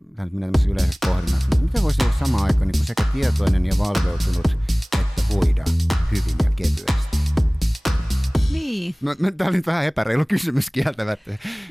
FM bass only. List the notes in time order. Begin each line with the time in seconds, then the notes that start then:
0.54 C2
0.79 C2
1.27 C2
1.76 G1
2.14 D2
2.74 D2
3.22 D2
3.71 A1
3.96 D2
4.09 A1
4.20 A1
4.45 A1
4.69 A1
5.17 A1
5.66 E2
6.04 A1
6.64 D2
7.13 D2
7.62 A1
7.86 D2
7.99 A1
8.10 C2
8.35 D2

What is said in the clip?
tämä nyt menee tämmöiseksi yleiseksi pohdinnaksi, mutta miten voisi olla samaan aikaan niin kuin sekä tietoinen ja valveutunut, että voida hyvin ja kevyesti? Niin, Mä, mä, tämä oli vähän epäreilu kysymys kieltämättä.